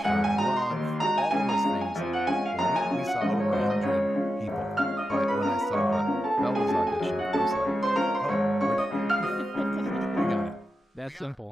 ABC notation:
X:1
M:4/4
L:1/8
Q:"Swing" 1/4=190
K:Db
V:1 name="Grand piano"
g a b c'3 b a | a b2 a2 g a f | b a2 g e d c e | d6 [ff'] [ee'] |
[dd'] [_c_c'] [Bb] [cc'] [dd'] [Bb]2 [=A=a]- | [=A=a] [_A_a] [=A=a] [_A_a]2 [Gg] [=A=a] [dd']- | [dd'] [cc'] [Bb] [cc'] [dd']2 [dd'] [ee']- | [ee'] [ff'] [ee']3 z3 |
[D,,A,,F,A,DFd'] z6 z |]
V:2 name="Grand piano" clef=bass
[A,,,A,,]2 [A,EG]2 [E,,E,]2 [A,EG]2 | [D,,D,]2 [A,DF]2 [F,,F,]2 [A,DF]2 | [G,,,G,,]2 [G,DF]2 [A,,,A,,F,DF]2 [A,,,A,,A,EG]2 | [D,,D,]2 [A,DF]2 [A,,,A,,]2 [A,DF]2 |
[D,,D,]2 [_CDF]2 [A,,,A,,]2 [CDF]2 | [D,,D,]2 [=A,DG]2 [G,,G,]2 [A,DG]2 | [D,,D,]2 [A,DF]2 [A,,,A,,]2 [A,DF]2 | [D,,D,]2 [A,CG]2 [D,,D,]2 [C,,C,]2 |
z8 |]